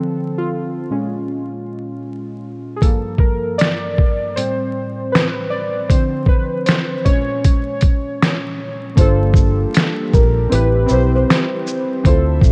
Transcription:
0.00 0.85 D3 soft
0.00 0.86 F3 soft
0.00 0.86 C4 medium
0.00 0.39 A4 medium
0.38 2.40 F4 medium
0.90 2.78 A#2 soft
0.90 2.79 G#3 soft
0.90 2.79 C#4 medium
2.76 2.82 G#4 medium
2.82 3.94 G2 soft
2.82 3.94 F3 soft
2.82 3.94 A#3 medium
2.82 3.21 A4 medium
2.82 kick loud
2.82 closed hi-hat medium
3.18 3.60 A#4 medium
3.18 kick medium
3.58 4.31 D5 loud
3.58 finger snap medium
3.58 snare loud
3.58 closed hi-hat soft
3.98 kick medium
4.36 5.48 A2 soft
4.36 5.48 G3 soft
4.36 5.48 C4 medium
4.36 5.15 C5 medium
4.36 closed hi-hat medium
5.12 5.52 B4 medium
5.12 finger snap medium
5.12 snare loud
5.12 closed hi-hat medium
5.50 5.90 D5 medium
5.89 7.01 D3 soft
5.89 7.01 F3 soft
5.89 7.02 C4 medium
5.89 6.29 C5 medium
5.89 kick medium
5.89 closed hi-hat medium
6.26 6.68 B4 medium
6.26 kick medium
6.66 7.02 C5 medium
6.66 finger snap medium
6.66 snare loud
6.66 closed hi-hat medium
7.05 8.93 A#2 medium
7.05 8.94 G#3 soft
7.05 8.94 C#4 medium
7.05 8.55 C#5 medium
7.05 kick medium
7.05 closed hi-hat soft
7.44 kick medium
7.44 closed hi-hat medium
7.81 kick medium
7.81 closed hi-hat soft
8.22 finger snap medium
8.22 snare loud
8.22 closed hi-hat medium
8.96 9.64 G1 loud
8.96 10.50 F3 medium
8.96 12.02 G3 medium
8.96 10.05 A#3 medium
8.96 10.50 A#3 medium
8.96 10.05 D4 medium
8.96 10.06 F4 medium
8.96 12.02 G4 medium
8.96 10.09 C5 medium
8.96 kick loud
8.96 closed hi-hat medium
9.01 10.07 A4 medium
9.34 kick medium
9.34 shaker soft
9.74 finger snap loud
9.74 snare loud
9.74 closed hi-hat medium
10.14 10.47 A#1 medium
10.14 10.48 A#4 medium
10.14 kick loud
10.14 shaker soft
10.49 10.85 A1 loud
10.49 10.83 C4 medium
10.49 12.03 C4 medium
10.49 10.84 E4 medium
10.49 10.85 G4 medium
10.49 11.11 B4 medium
10.49 closed hi-hat medium
10.55 10.86 B4 medium
10.86 11.67 C4 medium
10.86 11.68 E4 medium
10.86 11.69 G4 medium
10.86 shaker soft
10.91 11.24 B1 medium
10.91 11.70 C5 medium
11.15 12.01 C5 medium
11.30 finger snap medium
11.30 snare loud
11.30 closed hi-hat medium
11.67 shaker medium
12.04 12.39 D2 loud
12.04 12.51 F3 medium
12.04 12.51 C4 medium
12.04 12.51 D4 medium
12.04 12.51 E4 medium
12.04 12.51 F4 medium
12.04 12.51 C5 loud
12.04 12.51 E5 medium
12.04 kick loud
12.04 closed hi-hat medium
12.09 12.51 A4 medium
12.41 12.51 A1 medium
12.41 kick loud
12.41 shaker soft

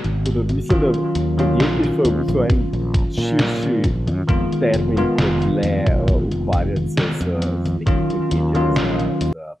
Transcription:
0.04 0.59 G#1 medium
0.04 closed hi-hat soft
0.04 high conga soft
0.26 closed hi-hat medium
0.49 closed hi-hat soft
0.49 high conga medium
0.69 1.33 D#3 loud
0.69 1.33 F#3 medium
0.69 1.33 C#4 medium
0.69 1.33 F4 loud
0.69 kick loud
0.69 closed hi-hat medium
0.69 high conga soft
0.94 closed hi-hat soft
0.94 high conga soft
1.15 1.60 D#2 loud
1.15 closed hi-hat medium
1.38 1.51 D#3 medium
1.38 1.52 F#3 medium
1.38 1.52 C#4 medium
1.38 1.52 F4 loud
1.38 closed hi-hat soft
1.38 high conga medium
1.60 1.90 A#1 medium
1.60 snare loud
1.60 closed hi-hat medium
1.60 high conga soft
1.84 closed hi-hat soft
1.84 high conga soft
2.05 2.20 D#2 medium
2.05 closed hi-hat medium
2.28 2.42 A#1 loud
2.28 closed hi-hat soft
2.28 high conga medium
2.50 kick loud
2.50 closed hi-hat medium
2.50 high conga soft
2.73 3.02 A#1 medium
2.73 closed hi-hat soft
2.73 high conga soft
2.94 kick loud
2.94 closed hi-hat medium
3.17 3.85 A#2 loud
3.17 closed hi-hat soft
3.17 high conga medium
3.39 snare loud
3.39 closed hi-hat medium
3.39 high conga soft
3.63 closed hi-hat soft
3.63 high conga soft
3.84 4.09 A#1 medium
3.84 kick medium
3.84 closed hi-hat medium
4.07 4.21 F#2 loud
4.07 closed hi-hat soft
4.07 high conga medium
4.27 4.44 F2 medium
4.27 4.91 D#3 medium
4.27 4.91 G#3 medium
4.27 4.91 B3 medium
4.27 4.92 F4 loud
4.27 kick loud
4.27 closed hi-hat medium
4.27 high conga soft
4.52 closed hi-hat soft
4.52 high conga soft
4.73 5.04 F1 loud
4.73 closed hi-hat loud
4.96 5.10 D#3 medium
4.96 5.10 G#3 medium
4.96 5.10 B3 medium
4.96 5.11 F4 loud
4.96 closed hi-hat soft
4.96 high conga medium
5.18 5.48 F1 medium
5.18 snare loud
5.18 closed hi-hat medium
5.18 high conga soft
5.42 closed hi-hat soft
5.42 high conga soft
5.62 5.78 F2 medium
5.62 closed hi-hat medium
5.86 6.31 B1 loud
5.86 kick loud
5.86 closed hi-hat soft
5.86 high conga medium
6.08 kick loud
6.08 closed hi-hat medium
6.08 high conga soft
6.31 6.86 F1 medium
6.31 closed hi-hat soft
6.31 high conga soft
6.53 kick medium
6.53 closed hi-hat medium
6.76 closed hi-hat soft
6.76 high conga medium
6.97 snare loud
6.97 closed hi-hat medium
6.97 high conga soft
7.21 7.75 F2 medium
7.21 closed hi-hat soft
7.21 high conga soft
7.42 closed hi-hat medium
7.66 closed hi-hat soft
7.66 high conga medium
7.86 8.49 D#3 medium
7.86 8.50 F#3 medium
7.86 8.50 C#4 medium
7.86 8.50 F4 loud
7.86 kick loud
7.86 closed hi-hat medium
7.86 high conga soft
8.10 closed hi-hat soft
8.10 high conga soft
8.31 8.76 D#2 loud
8.31 closed hi-hat medium
8.55 8.68 D#3 medium
8.55 8.68 F#3 medium
8.55 8.69 C#4 medium
8.55 8.69 F4 loud
8.55 closed hi-hat soft
8.55 high conga medium
8.76 9.07 A#1 medium
8.76 snare loud
8.76 closed hi-hat medium
8.76 high conga soft
9.00 closed hi-hat soft
9.00 high conga soft
9.21 9.33 D#2 medium
9.21 closed hi-hat medium

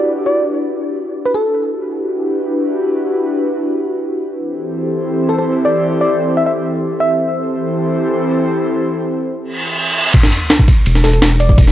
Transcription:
0.00 1.50 D4 medium
0.00 1.50 E4 medium
0.00 1.50 F#4 medium
0.00 1.50 G4 medium
0.00 1.50 B4 loud
0.00 0.12 D5 medium
0.26 0.48 D5 medium
1.25 1.32 B4 medium
1.34 1.70 A4 medium
1.52 4.37 D4 medium
1.52 4.37 E4 medium
1.52 4.37 F#4 medium
1.52 4.37 G4 medium
1.52 4.37 B4 loud
4.39 7.25 E3 medium
4.39 7.25 C4 medium
4.39 7.25 E4 medium
4.39 7.25 G4 medium
4.39 7.25 A4 medium
4.39 7.25 C5 loud
5.29 5.35 A4 medium
5.39 5.44 A4 medium
5.65 5.87 D5 medium
6.01 6.35 D5 medium
6.37 6.43 E5 medium
6.46 6.52 E5 medium
7.00 7.50 E5 medium
7.27 10.12 E3 medium
7.27 10.12 C4 medium
7.27 10.12 E4 medium
7.27 10.12 G4 medium
7.27 10.12 A4 medium
7.27 10.12 C5 loud
9.42 reverse cymbal medium
10.14 kick loud
10.14 crash medium
10.14 ride medium
10.14 sub drop medium
10.23 snare medium
10.32 ride medium
10.50 snare loud
10.50 ride medium
10.59 kick medium
10.68 kick medium
10.68 ride medium
10.86 11.21 E1 loud
10.86 ride medium
10.95 snare soft
11.04 11.10 A4 medium
11.04 snare soft
11.04 ride medium
11.13 11.19 A4 medium
11.13 ride soft
11.22 11.57 E1 loud
11.22 snare loud
11.22 ride medium
11.40 11.62 D5 medium
11.40 ride medium
11.49 kick medium
11.58 11.71 E1 loud
11.58 kick loud
11.58 ride medium
11.67 snare soft

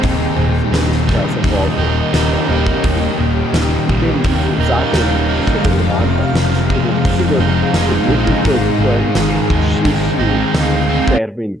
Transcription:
0.00 0.26 D#1 medium
0.00 1.78 D#2 medium
0.00 1.78 D#4 medium
0.00 2.13 D#4 medium
0.00 5.61 G4 medium
0.00 kick loud
0.00 open hi-hat medium
0.04 5.61 C#4 medium
0.04 2.82 D#5 medium
0.37 0.60 D#1 medium
0.37 2.14 A#2 medium
0.72 1.18 D#1 medium
0.72 1.42 D#3 medium
0.72 snare loud
0.72 open hi-hat medium
0.92 snare soft
1.08 2.84 G3 medium
1.08 kick medium
1.08 snare soft
1.43 1.67 D#1 medium
1.43 3.19 D#3 medium
1.43 2.49 A#3 medium
1.43 kick loud
1.43 open hi-hat medium
1.78 2.01 D#1 medium
1.78 2.47 A#3 medium
1.78 4.59 D#4 medium
2.13 2.36 D#1 medium
2.13 3.87 G3 medium
2.13 4.94 D#4 medium
2.13 snare loud
2.13 open hi-hat soft
2.48 2.72 D#1 medium
2.48 4.24 A#3 medium
2.67 kick medium
2.84 3.07 D#1 medium
2.84 4.59 D#2 medium
2.84 8.42 F5 medium
2.84 kick loud
2.84 open hi-hat medium
3.18 3.42 D#1 medium
3.18 4.94 A#2 medium
3.53 3.76 D#1 medium
3.53 4.22 D#3 medium
3.53 snare loud
3.53 open hi-hat medium
3.89 4.12 A#1 medium
3.89 5.65 G3 medium
3.89 kick medium
4.24 4.47 D#1 medium
4.24 5.64 D#3 medium
4.24 5.28 A#3 medium
4.24 kick loud
4.24 open hi-hat soft
4.58 4.82 D#1 medium
4.58 5.27 A#3 medium
4.58 5.67 D#4 medium
4.93 5.39 D#1 medium
4.93 5.65 G3 medium
4.93 5.66 D#4 medium
4.93 snare loud
4.93 open hi-hat soft
5.28 5.64 A#3 medium
5.47 kick medium
5.63 5.87 F1 medium
5.63 7.39 F2 medium
5.63 8.42 D#4 medium
5.63 11.19 G#4 medium
5.63 kick loud
5.63 open hi-hat medium
5.99 6.22 F1 medium
5.99 7.75 C3 medium
6.34 6.80 F1 medium
6.34 7.04 F3 medium
6.34 snare loud
6.34 open hi-hat medium
6.53 snare soft
6.70 8.45 G#3 medium
6.70 kick medium
7.04 7.27 F1 medium
7.04 8.45 F3 medium
7.04 8.09 C4 medium
7.04 kick loud
7.04 open hi-hat medium
7.39 7.62 F1 medium
7.39 8.08 C4 medium
7.39 10.19 D#4 medium
7.73 7.97 F1 medium
7.73 8.45 G#3 medium
7.73 10.54 D#4 medium
7.73 snare loud
7.73 open hi-hat medium
8.08 8.32 A#1 medium
8.08 8.44 C4 medium
8.27 kick medium
8.43 8.68 G#1 medium
8.43 10.19 G#2 medium
8.43 11.19 C4 medium
8.43 11.19 G5 medium
8.43 kick loud
8.43 open hi-hat medium
8.79 9.02 G#1 medium
8.79 9.14 D#3 medium
9.15 9.38 G#1 medium
9.15 9.83 D#3 medium
9.15 snare loud
9.15 open hi-hat soft
9.49 9.73 D#2 medium
9.49 11.19 G#3 medium
9.49 kick medium
9.84 10.08 G#1 medium
9.84 11.19 D#3 medium
9.84 10.88 C4 medium
9.84 kick loud
9.84 open hi-hat soft
10.19 10.42 G#1 medium
10.19 10.88 C4 medium
10.19 11.19 D#4 medium
10.54 11.00 D2 medium
10.54 11.19 G#3 medium
10.54 11.19 D#4 medium
10.54 snare loud
10.54 open hi-hat soft
10.59 11.19 F5 medium
10.89 11.19 C4 medium
11.08 kick medium

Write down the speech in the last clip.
ki sem jo nekaj časa vodil. Um, in potem v bistvu zatem šele za manta. Tako da mislim, da podjetništvo je v bistvu en širši termin,